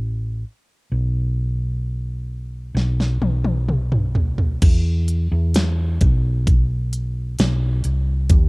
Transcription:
Already playing: A1
0.92 B1
2.75 B1, snare
3.00 snare
3.21 B1, high tom
3.44 high tom
3.69 mid tom
3.92 mid tom
4.15 floor tom
4.38 floor tom
4.62 E2, kick, closed hi-hat, crash
5.08 closed hi-hat
5.32 E2
5.54 snare, closed hi-hat
6.01 B1, kick, closed hi-hat
6.47 kick, closed hi-hat
6.93 closed hi-hat
7.39 B1, snare, closed hi-hat
7.84 C2, closed hi-hat
8.29 D#2, kick, closed hi-hat

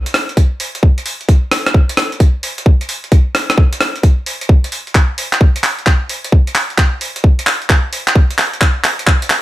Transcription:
0.06 closed hi-hat
0.14 cross-stick, open hi-hat
0.29 closed hi-hat
0.37 kick, closed hi-hat
0.60 open hi-hat
0.75 closed hi-hat
0.83 kick
0.98 closed hi-hat
1.06 open hi-hat
1.21 closed hi-hat
1.29 kick, closed hi-hat
1.51 cross-stick, open hi-hat
1.67 cross-stick, closed hi-hat
1.74 kick
1.89 closed hi-hat
1.97 cross-stick, open hi-hat
2.12 closed hi-hat
2.20 kick, closed hi-hat
2.43 open hi-hat
2.58 closed hi-hat
2.66 kick
2.81 closed hi-hat
2.89 open hi-hat
3.04 closed hi-hat
3.12 kick, closed hi-hat
3.35 cross-stick, open hi-hat
3.50 cross-stick, closed hi-hat
3.58 kick
3.73 closed hi-hat
3.81 cross-stick, open hi-hat
3.96 closed hi-hat
4.03 kick, closed hi-hat
4.26 open hi-hat
4.41 closed hi-hat
4.49 kick
4.64 closed hi-hat
4.72 open hi-hat
4.87 closed hi-hat
4.95 kick, clap, closed hi-hat
5.18 open hi-hat
5.33 clap, closed hi-hat
5.41 kick
5.56 closed hi-hat
5.64 clap, open hi-hat
5.79 closed hi-hat
5.87 kick, clap, closed hi-hat
6.09 open hi-hat
6.24 closed hi-hat
6.32 kick
6.47 closed hi-hat
6.55 clap, open hi-hat
6.70 closed hi-hat
6.78 kick, clap, closed hi-hat
7.01 open hi-hat
7.16 closed hi-hat
7.24 kick
7.39 closed hi-hat
7.47 clap, open hi-hat
7.62 closed hi-hat
7.70 kick, clap, closed hi-hat
7.93 open hi-hat
8.08 clap, closed hi-hat
8.15 kick
8.31 closed hi-hat
8.38 clap, open hi-hat
8.54 closed hi-hat
8.61 kick, clap, closed hi-hat
8.84 clap, open hi-hat
8.99 closed hi-hat
9.07 kick, clap
9.22 closed hi-hat
9.30 clap, open hi-hat

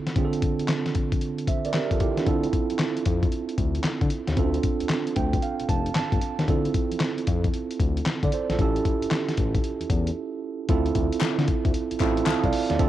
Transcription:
Already playing: D3 C4 E4 F4 A4
0.07 snare, closed hi-hat
0.16 D3 C4 D4 F4 G#4, kick, closed hi-hat
0.25 A4
0.33 closed hi-hat
0.42 kick, closed hi-hat
0.60 closed hi-hat
0.69 snare, clap, closed hi-hat
0.86 snare, closed hi-hat
0.95 kick, closed hi-hat
1.12 kick, closed hi-hat
1.21 closed hi-hat
1.38 closed hi-hat
1.47 C5 E5, kick, closed hi-hat
1.65 A#4 D5, closed hi-hat
1.74 G4 A#4, snare, clap, closed hi-hat
1.91 F4 A4, kick, closed hi-hat
2.00 E4 G4, kick, closed hi-hat
2.17 D4 F4, snare, closed hi-hat
2.26 D2 C4 E4 F4 A4, kick, closed hi-hat
2.44 closed hi-hat
2.53 kick, closed hi-hat
2.70 F2, closed hi-hat
2.79 snare, clap, closed hi-hat
2.97 closed hi-hat
3.05 F2, kick, closed hi-hat
3.23 kick, closed hi-hat
3.32 closed hi-hat
3.49 closed hi-hat
3.58 D2, kick, closed hi-hat
3.75 closed hi-hat
3.84 snare, clap, closed hi-hat
4.01 D3, kick, closed hi-hat
4.10 closed hi-hat
4.27 D#2, snare, closed hi-hat
4.36 D2 C4 C#4 F4 A4, kick, closed hi-hat
4.44 D4
4.54 closed hi-hat
4.63 kick, closed hi-hat
4.80 D2, closed hi-hat
4.89 snare, clap, closed hi-hat
5.07 closed hi-hat
5.16 D2 G5, kick, closed hi-hat
5.33 kick, closed hi-hat
5.42 F5, closed hi-hat
5.60 F1, closed hi-hat
5.69 F1 A5, kick, closed hi-hat
5.86 closed hi-hat
5.95 G1 A5, snare, clap, closed hi-hat
6.12 G1, kick, closed hi-hat
6.21 closed hi-hat
6.39 D#2, snare, closed hi-hat
6.48 D2 C4 E4 F4 A4, kick, closed hi-hat
6.65 closed hi-hat
6.74 kick, closed hi-hat
6.92 F2, closed hi-hat
7.00 snare, clap, closed hi-hat
7.18 closed hi-hat
7.27 F2, kick, closed hi-hat
7.44 kick, closed hi-hat
7.54 closed hi-hat
7.71 closed hi-hat
7.80 D2, kick, closed hi-hat
7.97 closed hi-hat
8.06 snare, clap, closed hi-hat
8.23 D3 D5, kick, closed hi-hat
8.32 A4 C5, closed hi-hat
8.50 A#1 F4 A4, snare, closed hi-hat
8.59 A1 C#4 E4 G4 A4, kick, closed hi-hat
8.76 closed hi-hat
8.85 kick, closed hi-hat
9.02 A1, closed hi-hat
9.11 snare, clap, closed hi-hat
9.29 snare, closed hi-hat
9.37 A1, kick, closed hi-hat
9.55 kick, closed hi-hat
9.64 closed hi-hat
9.81 E2, closed hi-hat
9.90 E2, kick, closed hi-hat
10.07 closed hi-hat
10.69 D2 C4 E4 F4 A4, kick, closed hi-hat
10.86 closed hi-hat
10.95 D2, kick, closed hi-hat
11.13 closed hi-hat
11.21 D3, snare, clap, closed hi-hat
11.38 D3, snare, closed hi-hat
11.48 kick, closed hi-hat
11.65 D2, kick, closed hi-hat
11.74 closed hi-hat
11.91 A1, closed hi-hat
12.00 A1 C4 E4 F4 A4, kick, clap, closed hi-hat
12.17 closed hi-hat
12.26 C2 F5 A5, snare, clap, closed hi-hat
12.44 C2 D5 F5, kick, closed hi-hat
12.53 open hi-hat
12.70 D#2 D5, snare, closed hi-hat
12.79 D2 C4 D4 F4 A4, kick, closed hi-hat

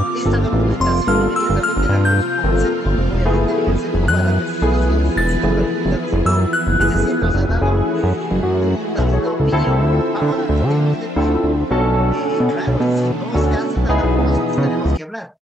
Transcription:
Already playing: C3 F3 A#3 F4 D6
0.25 G1 A#3 C4 F4 A4
0.53 A1
0.80 F1 C6
1.07 G1 A#3 C4 F4 A4 F6
1.36 E6
1.50 G1
1.63 F6
1.77 G1
1.89 G2
2.05 G6
2.44 G1 A#3 C4 F4 A4
2.85 G1
2.98 F1
3.13 E1
3.25 F#1 E3 A3 B3 E4 G#4
3.67 F#1
3.94 F#1
4.07 F#2 F#6
4.62 B1 A3 B3 E4 G#4
4.89 C#2
5.17 E1 A6
5.43 F#1 A3 B3 E4 G#4
5.86 F#1
6.13 F#1
6.25 F#2 E6
6.53 F#6
6.67 F#1
6.80 F#1 A3 B3 E4 G#4 F#6
6.94 F#1
7.22 E1
7.34 F#1
7.49 E1
7.61 F#1 E3 A3 C#4 E4 F#4 G#4
8.03 F#2
8.31 F#1
8.43 F#2
8.98 B1 B4 E5
9.12 G#4 C#5
9.25 F#4 B4
9.39 C#2 E4 A4
9.52 D2 D3 F3 C4 E4 F4 A4 E5
9.67 C2
9.80 D2
10.22 D3
10.49 D2
10.62 D3
11.16 D2 C4 E4 F4 A4
11.43 D2
11.71 B1 B2 D3 A3 B3 C#4 D4 F#4 A4
12.40 B2
12.67 B1
12.80 B2
13.34 D2 C#4 D4 F#4 A4
13.76 B1
13.89 C#2 E3 B3 D#4 E4 G#4 D#5
14.03 B1
14.17 C#2
14.58 C#3
14.85 C#2

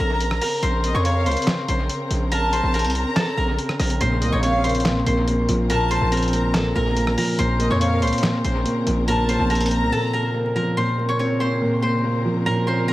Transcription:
Already playing: C#3 C4 A#4 C5 C6
0.00 A#1 A#4 A#5
0.21 closed hi-hat
0.31 cross-stick
0.42 A#4 A#5, open hi-hat
0.63 A#1 C5 C6, closed hi-hat
0.84 D#5, closed hi-hat
0.94 F2 C#5 C#6
1.05 C#5 F5 C#6, closed hi-hat
1.26 C#2 C5 C6, closed hi-hat
1.31 closed hi-hat
1.37 closed hi-hat
1.42 closed hi-hat
1.47 snare, clap
1.68 A#1 C5 C6, closed hi-hat
1.89 closed hi-hat
2.11 A#1, closed hi-hat
2.32 A#4 A5 A#5, closed hi-hat
2.53 C5 C6, closed hi-hat
2.63 A#1
2.74 A#4 A#5, closed hi-hat
2.79 closed hi-hat
2.85 C2, closed hi-hat
2.90 closed hi-hat
2.95 A#5, closed hi-hat
3.16 A4 A5, snare, clap, closed hi-hat
3.37 A#1 A#4 A#5
3.58 closed hi-hat
3.69 cross-stick
3.79 A#1 A#4 A#5, cross-stick, closed hi-hat, open hi-hat
3.90 closed hi-hat
4.01 A#1 A#2 A#4 C5 C6, closed hi-hat
4.22 C2 A#3 D#5, closed hi-hat
4.32 A#1 C#5 C#6
4.43 C4 C#5 F5 C#6, closed hi-hat
4.64 A#3 C5 C6, closed hi-hat
4.69 closed hi-hat
4.75 closed hi-hat
4.80 closed hi-hat
4.85 A#2, snare, clap, closed hi-hat
5.06 A#1 A#3 C5 C6, closed hi-hat
5.28 A#3, closed hi-hat
5.49 A#1 F3, closed hi-hat
5.70 A#2 A#4 A5 A#5, closed hi-hat
5.91 A#3 C5 C6, closed hi-hat
6.01 A#1
6.12 C4 A#4 A#5, closed hi-hat
6.17 closed hi-hat
6.23 closed hi-hat
6.28 closed hi-hat
6.33 A#3 A#5, closed hi-hat
6.54 A#2 A4 A5, snare, clap, closed hi-hat
6.75 A#1 A#3 A#4 A#5
6.96 A#3, closed hi-hat
7.07 cross-stick
7.18 F3 A#4 A#5, open hi-hat
7.39 A#1 A#2 C#3 C4 C5 C6, closed hi-hat
7.59 A#3 D#5, closed hi-hat
7.70 F2 C#5 C#6
7.80 C4 C#5 F5 C#6, closed hi-hat
8.02 C#2 A#3 C5 C6, closed hi-hat
8.07 closed hi-hat
8.13 closed hi-hat
8.18 closed hi-hat
8.23 A#2, snare, clap, closed hi-hat
8.44 A#1 A#3 C5 C6, closed hi-hat
8.65 A#3, closed hi-hat
8.87 A#1 F3, closed hi-hat
9.07 A#2 A#4 A5 A#5, closed hi-hat
9.29 A#3 C5 C6, closed hi-hat
9.39 A#1
9.50 C4 A#4 A#5, closed hi-hat
9.55 closed hi-hat
9.61 closed hi-hat
9.66 closed hi-hat
9.71 A#3 A#5, closed hi-hat
9.82 C2
9.92 A#2 A4 A5
10.13 A#3 A#4 A#5
10.34 A#3
10.56 F3 A#4 A#5
10.77 A#2 C#3 C4 A#4 C5 C6
10.98 A#3
11.09 C#5 C#6
11.19 C4 C#5 C#6
11.40 A#3 C5 C6
11.61 A#2
11.82 A#3 C5 C6
12.04 A#3
12.25 F3
12.46 A#2 A#4 A#5
12.67 A#3 C5 C6
12.88 C4 A#4 A#5

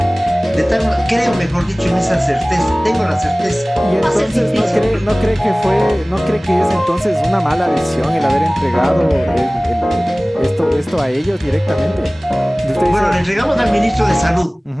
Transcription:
Already playing: F3 A#3 D#4 G#4 C#5
0.00 F#2, ride
0.04 F#5
0.16 F5, ride
0.26 F2 D#5, hi-hat pedal
0.43 C#5, snare, ride
0.52 D#2 F3 A#3 D#4 G#4 C5 C#5, ride
0.62 C#2
0.69 A#1 D#5, snare
0.79 C#2 F5, hi-hat pedal, ride
0.89 snare
0.97 F#5, snare
1.05 A#1, ride
1.10 F5
1.16 snare
1.24 F#3 C4 F4 A#4 D#5, snare
1.32 C2, snare, hi-hat pedal, ride
1.50 kick, ride
1.59 G#1, ride
1.78 F3 A#3 D#4 G#4 C#5
1.86 A#1, hi-hat pedal, ride
1.91 F#5
2.03 E5, kick, ride
2.13 C2, ride
2.19 F5
2.33 F#5
2.41 C#2 G#5, hi-hat pedal, ride
2.50 snare
2.58 F3 A#3 D#4 G#4 C#5 A5, snare, ride
2.68 D#2 A#5, ride
2.88 F#5
2.94 F#2, hi-hat pedal, ride
2.98 D#5
3.11 F#5, ride
3.22 F2 F5, ride
3.39 G#4, snare, ride
3.49 A#2 C#5, hi-hat pedal, ride
3.65 F5, ride
3.75 D#2 E3 A3 D4 G4 C5 D#5, ride
3.92 F3 A#3 D#4 G#4 A#4 C#5
4.02 C#2, hi-hat pedal, ride
4.19 ride
4.29 C2, ride
4.33 D#4 A#4 C5 D#5
4.56 A#1, hi-hat pedal, ride
4.60 F4 C5 C#5 F5
4.73 D#3 G#3 C#4 F#4 C5
4.83 G#1, ride
5.09 F#1 F#3 C4 F4 A#4 D#5, hi-hat pedal, ride
5.25 ride
5.36 A#1 D#5 G#5, ride
5.40 G#4 F5
5.62 C2, hi-hat pedal, ride
5.67 A#4 F5 F#5 A#5
5.79 D#3 G#3 C#4 F#4 C5, ride
5.89 C#2, ride
6.16 D#2 F#3 C4 F4 A#4 D#5, hi-hat pedal, ride
6.43 F2, ride
6.47 G#4 D#5 F5 G#5
6.60 F3 A#3 D#4 G#4 C#5
6.70 F#2, hi-hat pedal, ride
6.75 C5 C6
6.87 muted upright bass stroke, ride
6.97 G#2 D#5, ride
7.16 F5
7.24 A#2, hi-hat pedal, ride
7.40 F#5, ride
7.50 F#2, ride
7.66 F3 A#3 D#4 G#4 C#5
7.76 D#2, hi-hat pedal, ride
7.93 ride
8.03 G#2 F#5, ride
8.20 G#5, snare
8.29 F#2, hi-hat pedal, ride
8.46 A#5, ride
8.56 F2, ride
8.73 F#3 C4 F4 A#4 D#5
8.83 D#2 C#5, hi-hat pedal, high tom
9.01 high tom
9.10 F2 D#5, kick, crash
9.26 D#3 G#3 C#4 G4 A#4 F5, kick
9.37 C#2 G5, hi-hat pedal, ride
9.46 C2
9.55 G#1 F5
9.63 D#2, ride
9.81 F3 A#3 D#4 G#4 C5
9.90 F2, hi-hat pedal, ride
10.06 C5, snare, ride
10.17 G#2 A#4, ride
10.32 G#3 C#4 G4 C5 D#5, muted upright bass stroke
10.42 G2, hi-hat pedal, ride
10.60 F3 A#3 D#4 G#4 A#4
10.70 F2, ride
10.87 snare
10.96 A#2, hi-hat pedal, ride
11.15 ride
11.24 G#2, ride
11.40 kick, ride
11.47 G2 C5
11.52 hi-hat pedal
11.66 G#3 C#4 G4 C5 D#5, snare, ride
11.71 D#5
11.77 F2, snare, ride
11.94 kick
12.04 D#2, hi-hat pedal, ride
12.22 F5, ride
12.30 C2 G3 C4 F4 A#4 C#5 D#5, ride
12.57 A#1, hi-hat pedal, ride
12.75 F3 A#3 D#4 G#4 C5 G#5, ride
12.84 G1, ride
13.11 F1, hi-hat pedal, ride
13.28 muted upright bass stroke
13.39 F#1, ride
13.43 D#5
13.56 F5, snare
13.66 A#1 F3 A#3 D#4 G#4 C#5, hi-hat pedal, ride
13.83 F#5, ride
13.92 C2, ride
13.99 G#5
14.10 D#3 G#3 C#4 F#4 C5, snare, ride
14.15 F5
14.20 C#2, hi-hat pedal
14.36 ride

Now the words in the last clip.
De tal, creo, mejor dicho, en esa certeza, tengo la certeza. Y entonces no cree, no cree que fue, no cree que es entonces una mala decisión el haber entregado el, el, esto, esto a ellos directamente. Bueno, le entregamos al ministro de Salud,